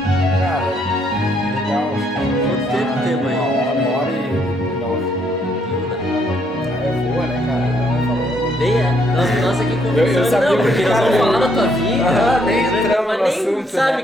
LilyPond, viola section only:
\new Staff \with { instrumentName = "Viola section" } { \clef bass \time 4/4 \key b \major \tempo 4 = 112 << { cis'8 cis'8 cis'8 cis'8 b8 b8 b8 b8 | b8 b8 b8 b8 b8 b8 b8 b8 | ais8 ais8 ais8 ais8 ais8 ais8 ais8 ais8 | b1 |
cis'1 | e'1 | } \\ { ais8 ais8 ais8 ais8 gis8 gis8 gis8 gis8 | gis8 gis8 gis8 gis8 gis8 gis8 gis8 gis8 | fis8 fis8 fis8 fis8 fis8 fis8 fis8 fis8 | dis16 fis16 dis16 fis16 dis16 fis16 dis16 fis16 dis16 fis16 dis16 fis16 dis16 fis16 dis16 fis16 |
cis16 eis16 cis16 eis16 cis16 eis16 cis16 eis16 cis16 eis16 cis16 eis16 cis16 eis16 cis16 eis16 | cis16 e16 fis16 e16 cis16 e16 fis16 e16 cis16 e16 fis16 e16 cis16 e16 fis16 e16 | } >> }